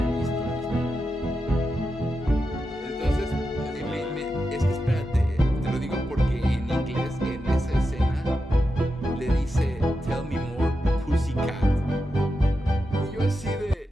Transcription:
Already playing: french horn section G#3 E4, viola section B3, violin section G#4 E5
0.19 double bass section E1, cello section E2, viola section A3
0.45 double bass section E1, cello section E2, viola section B3
0.71 double bass section E1, cello section E2, viola section B3
1.22 double bass section E1, cello section E2, viola section B3
1.49 double bass section E1, cello section E2, viola section B3, taiko
1.75 double bass section E1, cello section E2, viola section A3
1.99 double bass section E1, cello section E2, viola section B3
2.26 cello section D2, double bass section D2, french horn section A3, viola section D4, violin section A4 F#5, taiko
2.52 cello section D2, double bass section D2, viola section C#4
3.04 cello section D2, double bass section D2, viola section D4, taiko
3.30 cello section D2, double bass section D2, viola section C#4
3.56 cello section D2, double bass section D2, viola section D4
3.82 double bass section G1, cello section G2, french horn section B3 F4, viola section D4, violin section B4 F5
4.34 double bass section G1, cello section G2, viola section D4
4.60 double bass section G1, cello section G2, viola section D4, taiko low-mid
4.87 double bass section G1, cello section G2, viola section C4, taiko mid
5.13 double bass section G1, cello section G2, viola section D4, taiko low
5.38 cello section C2, double bass section C2, timpani C3, viola section E4, violin section C5 G5, taiko
5.65 double bass section C2, cello section C2, viola section E4, violin section C5 G5
5.89 double bass section C2, cello section C2, trombone section E3 G3, french horn section C4 E4, viola section E4, violin section C5 G5
6.17 cello section C2, double bass section C2, viola section E4, violin section C5 G5, taiko
6.43 cello section C2, double bass section C2, viola section E4, violin section C5 G5, taiko low
6.68 cello section C2, double bass section C2, trombone section E3 G3, french horn section C4 E4, viola section E4, violin section C5 G5
6.94 cello section C2, double bass section C2, viola section E4, violin section C5 G5
7.19 double bass section C2, cello section C2, viola section E4, violin section C5
7.24 violin section G5
7.46 double bass section C2, cello section C2, trombone section E3 G3, viola section E4, violin section C5 G5, taiko low
7.50 french horn section C4 E4
7.72 double bass section C2, cello section C2, viola section E4, violin section C5 G5, taiko
7.99 cello section C2, double bass section C2, viola section E4, violin section C5 G5, taiko low
8.24 cello section C2, double bass section C2, trombone section E3 G3, french horn section C4 E4, viola section E4, violin section C5 G5
8.51 double bass section E1, cello section E2, viola section E4, violin section B4 G#5, taiko
8.76 double bass section E1, cello section E2, viola section E4, violin section B4 G#5
9.02 double bass section E1, cello section E2, trombone section E3 G#3, french horn section B3 E4, viola section E4, violin section B4 G#5
9.27 double bass section E1, cello section E2, viola section E4, violin section B4 G#5, taiko
9.54 double bass section E1, cello section E2, viola section E4, violin section B4 G#5, taiko low
9.80 double bass section E1, cello section E2, trombone section E3 G#3, french horn section B3 E4, viola section E4, violin section B4 G#5
10.06 double bass section E1, cello section E2, viola section E4, violin section B4 G#5
10.32 double bass section E1, cello section E2, viola section E4, violin section B4 G#5
10.58 double bass section E1, cello section E2, trombone section E3 G#3, french horn section B3 E4, viola section E4, violin section B4 G#5, taiko low
10.84 double bass section E1, cello section E2, viola section E4, violin section B4 G#5, taiko
11.10 double bass section E1, cello section E2, viola section E4, violin section B4 G#5, taiko low
11.35 double bass section E1, cello section E2, trombone section E3 G#3, french horn section B3 E4, viola section E4, violin section B4 G#5
11.62 double bass section G1, cello section G2, timpani G2, viola section D4, violin section B4 G5, taiko
11.88 double bass section G1, cello section G2, viola section D4, violin section B4 G5
12.14 double bass section G1, cello section G2, trombone section D3 G3, french horn section B3 G4, viola section D4, violin section B4 G5
12.40 double bass section G1, cello section G2, viola section D4, violin section B4 G5, taiko
12.65 double bass section G1, cello section G2, viola section D4, violin section B4 G5, taiko low
12.91 double bass section G1, cello section G2, trombone section D3 G3, french horn section B3 G4, viola section D4, violin section B4 G5
13.18 double bass section G1, cello section G2, viola section D4, violin section B4 G5
13.45 double bass section G1, cello section G2, viola section D4, violin section B4 G5
13.70 double bass section G1, cello section G2, trombone section D3 G3, taiko low

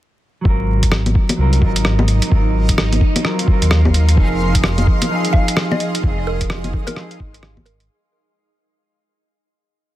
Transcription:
0.41 detuned saw bass G#1, clean electric guitar F#3 C4, synth texture D#4, kick
0.45 clean electric guitar F4 A#4, synth texture D#5
0.83 kick, closed hi-hat
0.92 cross-stick
1.06 closed hi-hat, low bongo
1.15 kick
1.29 closed hi-hat, low bongo
1.37 detuned saw bass C2, clean electric guitar F#3 C4 F4
1.41 clean electric guitar A#4
1.53 closed hi-hat
1.58 clean electric guitar F#3 C4, kick
1.62 detuned saw bass G#1, clean electric guitar F4
1.66 clean electric guitar A#4
1.76 closed hi-hat
1.85 cross-stick
1.99 low bongo
2.08 closed hi-hat
2.22 closed hi-hat
2.27 clean electric guitar F#3 C4, ambient pad F5 C6
2.31 detuned saw bass G#1, clean electric guitar F4, ambient pad A#4, kick
2.35 clean electric guitar A#4
2.69 kick, closed hi-hat
2.78 cross-stick
2.92 closed hi-hat, low bongo
3.01 kick
3.16 closed hi-hat, low bongo
3.22 clean electric guitar F#3 C4 F4, cross-stick
3.26 clean electric guitar A#4
3.39 closed hi-hat
3.44 clean electric guitar F#3 C4, kick
3.49 clean electric guitar F4 A#4
3.62 detuned saw bass D#2, closed hi-hat
3.71 cross-stick
3.85 kick, low bongo
3.94 closed hi-hat
4.09 closed hi-hat
4.13 clean electric guitar F3 C4
4.17 detuned saw bass F1, clean electric guitar D#4, ambient pad G#4 D#5, kick
4.21 clean electric guitar G#4
4.55 kick, closed hi-hat
4.64 cross-stick
4.78 closed hi-hat, low bongo
4.87 kick
5.02 closed hi-hat, low bongo
5.09 clean electric guitar F3 C4 D#4
5.13 clean electric guitar G#4
5.25 closed hi-hat
5.30 clean electric guitar F3 C4, synth pluck F5, kick
5.36 clean electric guitar D#4 G#4
5.48 closed hi-hat
5.57 cross-stick
5.71 synth pluck D#5, low bongo
5.80 closed hi-hat
5.95 closed hi-hat
6.01 detuned saw bass F1, clean electric guitar F3 C4, kick
6.06 clean electric guitar D#4 G#4
6.27 synth pluck A#4
6.41 kick, closed hi-hat
6.50 cross-stick
6.64 closed hi-hat, low bongo
6.73 kick
6.87 synth pluck A#4, closed hi-hat, low bongo
6.95 clean electric guitar F3 C4 D#4 G#4, cross-stick
7.11 closed hi-hat
7.20 detuned saw bass G#1, kick
7.34 closed hi-hat
7.43 cross-stick
7.57 kick, low bongo
7.66 synth pluck A#4, closed hi-hat
7.80 closed hi-hat

